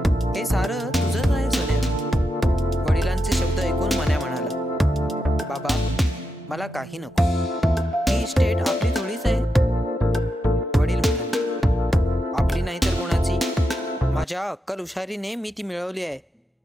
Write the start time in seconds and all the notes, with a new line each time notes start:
Already playing: A4
0.04 A#1 D3 A#3 D4 F4 A4, kick, closed hi-hat
0.21 closed hi-hat
0.35 closed hi-hat
0.50 A#1 A#3 D4 F4 A4
0.64 cross-stick, closed hi-hat
0.80 closed hi-hat
0.94 F2 A#3 D4 F4 A4, snare, closed hi-hat
1.23 A#1 A#3 D4 F4 A4, kick, closed hi-hat
1.53 snare, closed hi-hat
1.69 A1 A#3 D4 F4 A4
1.83 snare, closed hi-hat
1.99 closed hi-hat
2.12 F1 A#3 D4 F4 A4, kick, closed hi-hat
2.42 F1 C3 F3 C4 E4 F4 A4 E5, kick, closed hi-hat
2.58 closed hi-hat
2.72 closed hi-hat
2.87 F1 C4 E4 F4 A4, kick
3.02 cross-stick, closed hi-hat
3.18 closed hi-hat
3.31 E1 C4 E4 F4 A4, snare, closed hi-hat
3.61 C4 E4 F4 A4, closed hi-hat
3.91 snare, closed hi-hat
4.06 C4 E4 F4 A4, kick
4.21 closed hi-hat
4.36 closed hi-hat
4.50 C4 E4 F4 A4, closed hi-hat
4.80 D2 A3 D4 F4 A4, kick, closed hi-hat
4.96 closed hi-hat
5.10 closed hi-hat
5.25 D2 A3 D4 F4 A4
5.39 cross-stick, closed hi-hat
5.55 closed hi-hat
5.69 A1 A3 D4 F4 A4, snare, closed hi-hat
5.99 kick, snare
7.17 F2 C4 E4 F4 A4 F5, kick, closed hi-hat, crash
7.63 E2 C4 E4 F4 A4 E5, kick
7.77 cross-stick, closed hi-hat
7.93 F5
8.07 C2 C4 E4 F4 A4 D5, snare
8.36 F2 C4 E4 F4 A4 C5, kick, closed hi-hat
8.66 D5, snare
8.82 C4 E4 F4 A4, kick
8.96 cross-stick, snare, closed hi-hat
9.25 A1 C4 E4 F4 A4 C5
9.55 A#1 A#3 D4 F4 A4 C5, kick, closed hi-hat
10.00 A1 A#3 D4 F4 A4 A#4
10.15 cross-stick, closed hi-hat
10.44 A1 A#3 D4 F4 A4
10.74 A#1 A#3 D4 F4 A4, kick, closed hi-hat
11.04 A4, kick, snare
11.19 A#3 D4 F4 A4
11.33 A#4, cross-stick, snare, closed hi-hat
11.63 A#1 A#3 D4 F4 A4, kick
11.92 F1 C4 E4 F4 A4, kick, closed hi-hat
12.38 F1 C4 E4 F4 A4, kick
12.52 cross-stick, closed hi-hat
12.82 E1 C4 E4 F4 A4, snare
13.11 F1 C4 E4 F4 A4, kick, closed hi-hat
13.41 snare
13.57 C4 E4 F4 A4, kick
13.70 cross-stick, snare, closed hi-hat
14.01 C2 C4 E4 F4 A4